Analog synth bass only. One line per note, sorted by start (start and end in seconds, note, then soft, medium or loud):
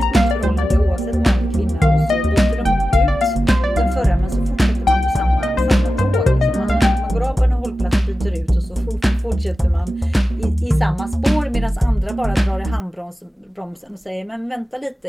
0.43 0.66 D2 loud
0.70 0.93 D#2 loud
1.13 1.24 D#2 loud
1.54 1.77 D#2 loud
1.82 2.04 D#3 loud
2.24 2.35 D#2 medium
2.66 2.88 F#1 medium
2.93 3.16 G1 loud
3.36 3.46 G1 medium
3.76 3.99 C2 loud
4.04 4.27 G1 loud
4.32 4.54 G1 medium
4.87 5.10 C2 loud
5.15 5.38 C2 loud
5.58 5.68 C2 medium
5.99 6.21 G2 medium
6.26 6.49 C3 loud
6.69 6.79 C2 medium
7.09 7.32 A1 medium
7.37 7.60 A#1 loud
7.80 7.90 A#1 medium
8.20 8.43 C2 medium
8.48 8.71 A#1 medium
8.76 8.99 A#1 medium
9.31 9.54 D2 medium
9.60 9.82 D#2 loud
10.02 10.12 D#2 medium
10.43 10.65 D#2 medium
10.71 10.93 D#3 medium
11.13 11.24 D#2 medium
11.54 11.77 F#1 loud
11.81 12.04 G1 loud
12.24 12.35 G1 medium
12.65 12.80 C2 medium